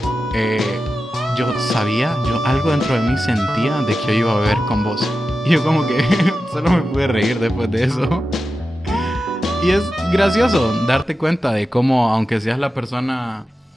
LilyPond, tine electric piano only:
\new Staff \with { instrumentName = "Tine electric piano" } { \clef bass \time 4/4 \key b \minor \tempo 4 = 109 b,8 r8 b,4 b,8. b,8 r8 b,16~ | b,8 fis,8 r8 fis,8. d8 r8 b,8. | b,8 r8 b,4 b,8. b,8 r8 b,16~ | b,8 fis,8 r8 fis,8. d16 cis,8 d,8 e,8 |
e,8 r8 e,4 e,8. e,8 r8 e,16 | }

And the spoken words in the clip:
eh, yo sabía, yo algo dentro de mí sentía de que yo iba a beber con vos. Y yo como que solo me pude reír después de eso. Y es gracioso darte cuenta de cómo, aunque seas la persona